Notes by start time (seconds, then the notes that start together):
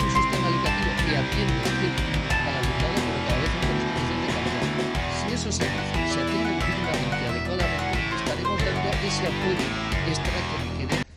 Already playing: C3 G3 C4 C6
0.00 C2, kick, ride
0.15 C6, kick
0.33 C2, snare, ride
0.65 G2 C3 G3 C4 A5, kick, ride
0.82 kick
0.98 C2 G5, kick, ride
1.32 C2, kick, ride
1.49 kick
1.63 C2 C3 G3 G5, snare, ride
1.67 C4
1.98 D#2, kick, ride
2.14 kick
2.30 E1 E2 B2 E3 A5, kick, ride
2.63 E1, kick, ride
2.80 kick
2.97 E1, snare, ride
3.29 E2 B2 E3, kick, ride
3.46 kick
3.62 D2 G5, kick, snare
3.96 E1, snare
4.28 E1 E2 B2 E3, snare
4.46 snare
4.62 D2, snare
4.79 snare
4.95 E1 E2, kick, crash
5.28 E1 E2, crash
5.60 G1 G2, snare, crash
5.78 F#5
5.94 E2 E3 E5, kick, crash
6.10 D5
6.27 E5, crash
6.45 F#5
6.60 E1 E2 E5, kick, crash
6.72 D5
6.84 F#5
6.93 G1 G2 G5, snare, crash
7.12 F#5
7.26 E1 E2 E5, crash
7.45 D5
7.60 E1 E2 E5, kick, crash
7.79 F#5
7.93 A1 A2 E5, kick, crash
8.11 C5
8.26 E1 E2 B4, snare, crash
8.45 C5
8.58 F#1 F#2 A4, kick, crash
8.76 F#4
8.92 G1 G2 G4, kick, crash
9.08 F#4
9.26 G4, crash
9.42 A4
9.57 A1 A2 G4, snare, crash
9.91 F#1 F#2, kick, crash
10.24 E1 E2, kick, crash
10.57 E1 E2, crash
10.90 G1 G2, snare, crash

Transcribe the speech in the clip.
un sistema educativo que atiende, es cierto, al alumnado, pero cada vez en peores condiciones de calidad. Si esos servicios se atienden dignamente, adecuadamente, estaremos dando ese apoyo extra que requiere